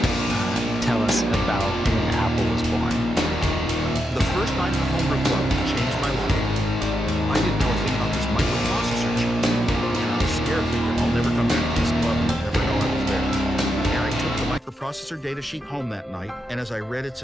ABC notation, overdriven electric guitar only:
X:1
M:4/4
L:1/8
Q:1/4=115
K:Bbmix
V:1 name="Overdriven electric guitar" clef=bass
[B,,F,B,]4- [B,,F,B,] [B,,F,B,] [B,,F,B,] [E,,B,,E,]- | [E,,B,,E,]4 [E,,B,,E,] [E,,B,,E,]2 z | [C,,G,,C,]4- [C,,G,,C,] [C,,G,,C,] [C,,G,,C,]2 | [A,,E,A,]4- [A,,E,A,] [A,,E,A,] [A,,E,A,]2 |
[B,,F,B,]4- [B,,F,B,] [B,,F,B,] [B,,F,B,] [E,,B,,E,]- | [E,,B,,E,]4 [E,,B,,E,] [E,,B,,E,]2 z | [C,,G,,C,]4- [C,,G,,C,] [C,,G,,C,] [C,,G,,C,]2 |]